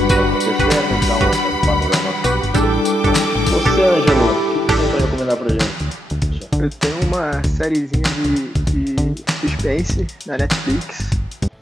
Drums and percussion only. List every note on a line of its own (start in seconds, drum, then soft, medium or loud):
0.09 kick loud
0.09 closed hi-hat medium
0.09 tambourine medium
0.40 closed hi-hat medium
0.40 tambourine medium
0.60 kick medium
0.60 closed hi-hat medium
0.71 snare loud
0.71 clap loud
0.71 closed hi-hat medium
0.71 tambourine loud
1.02 kick loud
1.02 open hi-hat medium
1.02 tambourine medium
1.21 kick medium
1.21 closed hi-hat medium
1.33 snare medium
1.33 closed hi-hat medium
1.33 tambourine medium
1.63 kick medium
1.63 closed hi-hat medium
1.82 closed hi-hat soft
1.93 snare loud
1.93 clap medium
1.93 closed hi-hat medium
1.93 tambourine medium
2.24 closed hi-hat medium
2.24 tambourine medium
2.44 closed hi-hat medium
2.54 kick loud
2.54 closed hi-hat medium
2.54 tambourine medium
2.85 closed hi-hat medium
2.85 tambourine medium
3.04 kick medium
3.04 closed hi-hat medium
3.15 snare loud
3.15 clap medium
3.15 closed hi-hat medium
3.15 tambourine loud
3.46 kick loud
3.46 open hi-hat medium
3.46 tambourine medium
3.66 kick medium
3.66 closed hi-hat medium
4.07 kick loud
4.07 snare loud
4.07 crash medium
4.69 kick loud
4.69 snare loud
4.69 crash medium
4.99 kick loud
4.99 closed hi-hat medium
5.18 closed hi-hat medium
5.30 closed hi-hat medium
5.49 kick medium
5.49 closed hi-hat soft
5.61 snare loud
5.61 clap medium
5.61 closed hi-hat medium
5.80 closed hi-hat soft
5.91 closed hi-hat medium
6.10 closed hi-hat medium
6.22 kick medium
6.22 closed hi-hat medium
6.42 closed hi-hat soft
6.53 kick medium
6.53 closed hi-hat medium
6.72 closed hi-hat soft
6.82 snare loud
6.82 clap medium
6.82 closed hi-hat medium
7.02 kick medium
7.02 closed hi-hat medium
7.13 closed hi-hat medium
7.33 closed hi-hat soft
7.44 kick loud
7.44 closed hi-hat medium
7.63 closed hi-hat medium
7.75 closed hi-hat medium
7.94 kick medium
7.94 closed hi-hat soft
8.05 snare loud
8.05 clap medium
8.05 closed hi-hat medium
8.24 closed hi-hat soft
8.36 closed hi-hat medium
8.55 kick medium
8.55 closed hi-hat soft
8.67 kick medium
8.67 closed hi-hat medium
8.87 closed hi-hat soft
8.98 kick medium
8.98 closed hi-hat medium
9.17 closed hi-hat soft
9.28 snare loud
9.28 clap medium
9.28 closed hi-hat medium
9.48 closed hi-hat medium
9.59 closed hi-hat medium
9.79 closed hi-hat soft
9.90 kick loud
9.90 closed hi-hat medium
10.09 closed hi-hat medium
10.21 closed hi-hat medium
10.39 kick medium
10.39 closed hi-hat soft
10.51 snare loud
10.51 clap loud
10.51 closed hi-hat medium
10.70 closed hi-hat medium
10.81 closed hi-hat medium
11.00 closed hi-hat soft
11.12 kick medium
11.12 closed hi-hat medium
11.32 closed hi-hat soft
11.42 kick medium
11.42 closed hi-hat medium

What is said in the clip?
que vem acontecendo, ele dá um, faz um panorama. Você, Ângelo, o que tem para recomendar pra gente? Eu tenho uma sériezinha de, de suspense na Netflix.